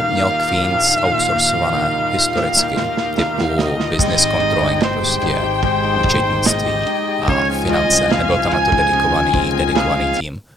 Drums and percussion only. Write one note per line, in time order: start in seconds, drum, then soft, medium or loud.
2.36 snare soft
2.57 snare soft
2.77 snare medium
2.97 snare soft
3.18 snare medium
3.38 snare medium
3.59 snare medium
3.80 snare medium
3.99 kick loud
3.99 crash medium
4.40 ride soft
4.81 snare loud
4.81 ride medium
5.22 ride medium
5.63 kick medium
5.63 ride medium
6.03 kick medium
6.03 ride medium
6.45 snare loud
6.45 ride medium
6.87 ride medium
7.28 kick loud
7.28 ride medium
7.69 ride medium
8.10 snare loud
8.10 ride medium
8.51 ride medium
8.72 kick medium
8.93 ride medium
9.34 kick medium
9.34 ride medium
9.75 snare loud
9.75 ride medium
10.17 ride medium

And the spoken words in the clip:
měl Queens outsourcované historicky, typu business controlling, prostě účetnictví, a finance. Nebyl tam na to dedikovaný, dedikovaný tým.